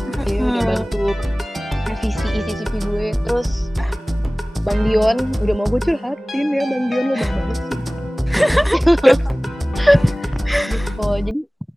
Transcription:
0.00 2.13 G3 medium
0.00 2.14 D4 medium
0.00 2.14 F4 medium
0.00 0.59 B4 medium
0.00 downlifter medium
0.13 0.50 F1 medium
0.13 kick medium
0.13 cross-stick loud
0.13 low bongo medium
0.13 shaker medium
0.28 kick medium
0.28 high bongo medium
0.28 shaker medium
0.60 0.85 G1 loud
0.60 0.89 B4 medium
0.60 shaker soft
0.76 cross-stick medium
0.76 shaker medium
0.92 1.29 G1 loud
0.92 1.07 E5 medium
0.92 low conga medium
0.92 shaker medium
1.08 1.37 D5 medium
1.23 kick medium
1.23 low bongo medium
1.23 shaker soft
1.40 1.54 F5 medium
1.40 cross-stick loud
1.40 shaker medium
1.55 1.70 G5 medium
1.55 high bongo medium
1.55 low conga medium
1.55 shaker medium
1.71 1.96 G1 medium
1.71 2.15 A5 medium
1.71 low bongo medium
1.86 cross-stick medium
1.86 shaker medium
2.03 2.15 B1 medium
2.03 shaker medium
2.15 2.55 E1 loud
2.15 4.65 E3 medium
2.15 4.66 E4 medium
2.15 4.67 G4 medium
2.15 kick loud
2.15 low conga medium
2.15 shaker medium
2.20 2.26 C#5 medium
2.27 4.71 D5 medium
2.49 low bongo soft
2.49 shaker medium
2.66 3.02 E1 medium
2.66 cross-stick loud
2.66 low bongo medium
2.66 shaker medium
2.81 high bongo medium
2.81 shaker medium
3.13 3.37 G1 medium
3.13 kick medium
3.13 shaker soft
3.29 cross-stick medium
3.29 shaker medium
3.44 3.82 E1 loud
3.44 kick loud
3.44 low conga medium
3.44 shaker medium
3.75 kick loud
3.75 low bongo medium
3.75 shaker soft
3.92 cross-stick loud
3.92 shaker medium
4.07 kick medium
4.07 high bongo medium
4.07 low conga medium
4.07 shaker medium
4.24 4.48 E1 medium
4.24 low bongo medium
4.39 cross-stick medium
4.39 shaker medium
4.55 4.67 A1 medium
4.55 shaker medium
4.68 5.08 G#1 loud
4.68 7.19 G3 medium
4.68 7.18 G#3 medium
4.68 7.20 A#4 medium
4.68 kick loud
4.68 low conga medium
4.68 shaker medium
4.73 7.21 C5 medium
5.02 low bongo soft
5.02 shaker medium
5.19 5.55 G1 medium
5.19 cross-stick loud
5.19 low bongo medium
5.19 shaker medium
5.33 kick medium
5.33 high bongo medium
5.33 shaker medium
5.65 5.90 G#1 medium
5.65 shaker soft
5.81 cross-stick medium
5.81 shaker medium
6.29 6.58 G#5 medium
6.60 6.89 G5 medium
6.92 7.21 D#5 medium
7.21 7.61 C2 loud
7.21 9.39 E3 medium
7.21 9.40 C4 medium
7.21 7.30 D#4 medium
7.21 kick loud
7.21 low conga medium
7.21 shaker medium
7.26 9.42 B4 medium
7.31 9.44 E4 medium
7.55 low bongo medium
7.55 shaker medium
7.71 8.08 B1 medium
7.71 cross-stick loud
7.71 low bongo medium
7.71 shaker medium
7.86 high bongo medium
7.86 shaker medium
8.18 8.43 C2 medium
8.18 kick medium
8.18 shaker soft
8.34 cross-stick medium
8.34 shaker medium
8.49 8.87 C2 loud
8.49 kick loud
8.49 low conga medium
8.49 shaker medium
8.81 kick loud
8.81 low bongo medium
8.81 shaker soft
8.98 cross-stick loud
8.98 shaker medium
9.13 kick medium
9.13 high bongo medium
9.13 low conga medium
9.13 shaker medium
9.29 9.54 C2 loud
9.29 low bongo medium
9.43 9.75 C3 medium
9.43 9.76 C4 medium
9.43 9.76 E4 medium
9.43 9.77 B4 medium
9.43 cross-stick loud
9.43 shaker medium
9.61 9.73 D2 medium
9.61 shaker medium
9.73 10.13 G1 loud
9.73 11.31 G3 medium
9.73 11.31 D4 medium
9.73 11.31 F4 medium
9.73 kick loud
9.73 low conga medium
9.73 shaker medium
9.78 11.31 B4 medium
10.07 low bongo soft
10.07 shaker medium
10.24 10.60 F1 medium
10.24 kick medium
10.24 cross-stick loud
10.24 low bongo medium
10.24 shaker medium
10.39 kick medium
10.39 high bongo medium
10.39 shaker medium
10.71 10.95 G1 medium
10.71 shaker soft
10.87 cross-stick medium
10.87 shaker medium
11.02 11.31 G1 loud
11.02 low conga medium
11.02 shaker medium

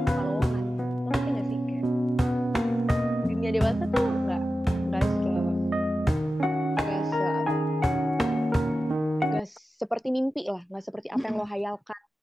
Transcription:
0.00 0.42 D#3 medium
0.00 0.43 B3 medium
0.00 0.43 C#4 medium
0.00 0.41 D#4 medium
0.07 0.42 B4 loud
0.07 cajon bass loud
0.39 1.82 B2 medium
0.39 cajon bass loud
0.78 2.18 B3 medium
0.78 cajon slap soft
1.11 3.23 C#4 medium
1.11 cajon slap loud
1.49 cajon slap soft
1.83 3.24 B2 medium
1.83 cajon slap medium
2.19 3.25 B3 loud
2.19 cajon bass loud
2.54 3.25 A#3 medium
2.54 cajon slap loud
2.89 3.24 D#5 loud
2.89 cajon bass loud
3.23 4.65 F2 loud
3.23 cajon slap soft
3.59 5.01 G#3 medium
3.59 cajon bass medium
3.83 cajon slap soft
3.93 6.06 C4 loud
3.93 cajon slap loud
4.66 6.07 F2 medium
4.66 cajon bass medium
4.66 cajon slap medium
5.01 6.07 G#3 loud
5.01 cajon bass loud
5.36 6.07 F3 medium
5.72 6.07 D#5 medium
6.07 7.46 D#3 medium
6.07 cajon bass loud
6.40 7.82 C#4 medium
6.40 6.75 F#4 medium
6.40 6.74 F#5 medium
6.40 cajon slap soft
6.77 8.89 D#4 medium
6.77 7.09 G#4 medium
6.77 7.09 G#5 medium
6.77 cajon slap loud
7.12 7.45 A#4 medium
7.12 7.44 A#5 medium
7.12 cajon slap soft
7.46 8.89 D#3 medium
7.46 7.79 G#4 medium
7.46 7.79 G#5 medium
7.46 cajon slap medium
7.82 8.89 C#4 medium
7.82 8.85 F#4 medium
7.82 8.85 F#5 medium
7.82 cajon bass loud
8.19 8.89 A#3 medium
8.19 cajon slap loud
8.52 8.88 A#4 loud
8.52 cajon bass loud
8.90 9.39 D#3 loud
8.90 cajon slap soft
9.22 9.39 C#4 medium
9.22 9.39 F#4 medium
9.22 9.39 F#5 medium
9.22 cajon slap soft

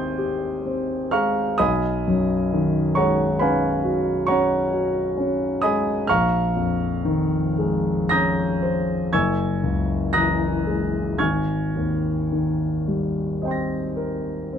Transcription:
0.00 1.55 G#1 medium
0.00 1.13 G#3 soft
0.00 0.66 C4 soft
0.00 0.18 G4 soft
0.00 1.08 G5 medium
0.00 1.60 G#5 medium
0.00 1.08 C6 medium
0.00 1.12 C#6 medium
0.00 1.08 D#6 medium
0.00 1.11 F6 medium
0.00 1.11 G6 medium
0.00 1.62 G#6 medium
0.18 0.93 G4 soft
0.66 1.41 C4 soft
1.11 1.60 G#3 soft
1.11 1.56 F5 medium
1.11 1.56 A#5 medium
1.11 1.56 C#6 medium
1.11 1.59 F6 medium
1.58 6.04 B1 medium
1.58 2.90 D#5 medium
1.58 2.90 G#5 medium
1.58 2.90 B5 medium
1.58 2.93 D#6 medium
2.08 2.78 F#2 soft
2.53 3.21 D#3 soft
2.95 3.65 G#3 soft
2.95 3.36 C#5 medium
2.95 3.36 F#5 medium
2.95 3.36 A#5 medium
2.95 3.38 C#6 medium
3.39 4.10 C#4 soft
3.39 4.24 B4 medium
3.39 4.24 F5 soft
3.39 4.24 G#5 medium
3.39 4.27 B5 medium
3.84 4.54 F#4 soft
4.27 4.99 C#4 soft
4.27 5.58 C#5 medium
4.27 5.58 F#5 medium
4.27 5.58 A#5 medium
4.27 5.61 C#6 medium
4.73 5.44 F#4 soft
5.17 5.90 C#4 soft
5.62 6.09 G#3 soft
5.62 6.05 D#5 medium
5.62 6.05 G#5 medium
5.62 6.05 B5 medium
5.62 6.08 D#6 medium
6.07 9.09 A#1 medium
6.07 8.07 F5 medium
6.07 8.07 A#5 medium
6.07 8.07 C#6 medium
6.07 8.10 F6 medium
6.56 7.35 F2 soft
7.05 7.89 D#3 soft
7.58 8.43 G#3 soft
8.09 8.93 C#4 soft
8.09 9.09 A#5 medium
8.09 9.08 D#6 medium
8.09 9.09 G6 medium
8.09 9.12 A#6 medium
8.62 9.12 C5 soft
9.13 11.15 F#1 soft
9.13 10.08 G#5 medium
9.13 10.08 C#6 medium
9.13 10.08 E6 medium
9.13 10.12 G#6 medium
9.64 10.43 C#2 soft
10.13 10.97 E3 soft
10.13 11.15 A#5 medium
10.13 11.15 D#6 medium
10.13 11.15 F#6 medium
10.13 11.19 A#6 medium
10.67 11.20 G#3 soft
11.18 14.58 G#1 soft
11.18 14.58 G#5 soft
11.18 14.58 C#6 medium
11.18 14.58 F6 medium
11.18 14.58 G#6 medium
11.76 12.64 D#2 soft
12.32 13.20 D#3 soft
12.87 13.76 G3 soft
13.42 14.30 C4 soft
13.42 14.58 D#5 soft
13.42 14.58 G5 soft
13.48 14.58 C6 soft
13.48 14.58 A#6 soft
13.97 14.58 A#4 soft
14.53 14.58 C4 soft

